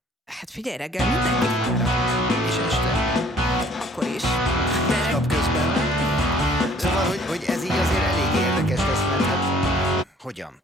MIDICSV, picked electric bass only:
0, 0, Header, 1, 3, 480
1, 0, Start_track
1, 0, Key_signature, 2, "minor"
1, 0, Tempo, 431655
1, 1121, Time_signature, 4, 2, 24, 8
1, 11170, End_track
2, 0, Start_track
2, 0, Title_t, "Picked electric bass"
2, 0, Program_c, 0, 34
2, 1102, Note_on_c, 0, 35, 88
2, 1558, Note_off_c, 0, 35, 0
2, 1586, Note_on_c, 0, 45, 92
2, 1817, Note_off_c, 0, 45, 0
2, 1836, Note_on_c, 0, 35, 74
2, 2059, Note_off_c, 0, 35, 0
2, 2065, Note_on_c, 0, 35, 83
2, 2520, Note_off_c, 0, 35, 0
2, 2551, Note_on_c, 0, 33, 92
2, 3003, Note_off_c, 0, 33, 0
2, 3028, Note_on_c, 0, 35, 87
2, 3258, Note_off_c, 0, 35, 0
2, 3269, Note_on_c, 0, 33, 91
2, 3499, Note_off_c, 0, 33, 0
2, 3746, Note_on_c, 0, 35, 96
2, 3977, Note_off_c, 0, 35, 0
2, 4724, Note_on_c, 0, 35, 90
2, 4948, Note_off_c, 0, 35, 0
2, 4960, Note_on_c, 0, 28, 83
2, 5409, Note_off_c, 0, 28, 0
2, 5445, Note_on_c, 0, 38, 89
2, 5668, Note_off_c, 0, 38, 0
2, 5687, Note_on_c, 0, 28, 73
2, 5909, Note_off_c, 0, 28, 0
2, 5919, Note_on_c, 0, 28, 86
2, 6368, Note_off_c, 0, 28, 0
2, 6425, Note_on_c, 0, 38, 85
2, 6862, Note_off_c, 0, 38, 0
2, 6880, Note_on_c, 0, 28, 92
2, 7105, Note_off_c, 0, 28, 0
2, 7111, Note_on_c, 0, 38, 84
2, 7340, Note_off_c, 0, 38, 0
2, 7596, Note_on_c, 0, 28, 88
2, 7823, Note_off_c, 0, 28, 0
2, 8581, Note_on_c, 0, 28, 82
2, 8796, Note_off_c, 0, 28, 0
2, 8804, Note_on_c, 0, 31, 92
2, 9250, Note_off_c, 0, 31, 0
2, 9289, Note_on_c, 0, 42, 82
2, 9510, Note_off_c, 0, 42, 0
2, 9537, Note_on_c, 0, 31, 71
2, 9753, Note_off_c, 0, 31, 0
2, 9764, Note_on_c, 0, 31, 86
2, 10209, Note_off_c, 0, 31, 0
2, 10256, Note_on_c, 0, 30, 85
2, 10696, Note_off_c, 0, 30, 0
2, 10710, Note_on_c, 0, 30, 95
2, 11161, Note_off_c, 0, 30, 0
2, 11170, End_track
3, 0, Start_track
3, 0, Title_t, "Muted picked electric bass strokes"
3, 7378, Note_on_c, 9, 29, 41
3, 7489, Note_off_c, 9, 29, 0
3, 11170, End_track
0, 0, End_of_file